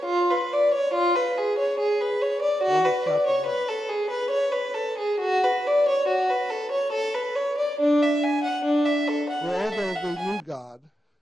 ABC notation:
X:1
M:3/4
L:1/16
Q:1/4=70
K:F#m
V:1 name="Violin"
^E B d c E B G c G B c d | F B d c B A G B c B A G | [K:Dlyd] F B d c F B A c A B c d | D e g f D e A f A e f g |]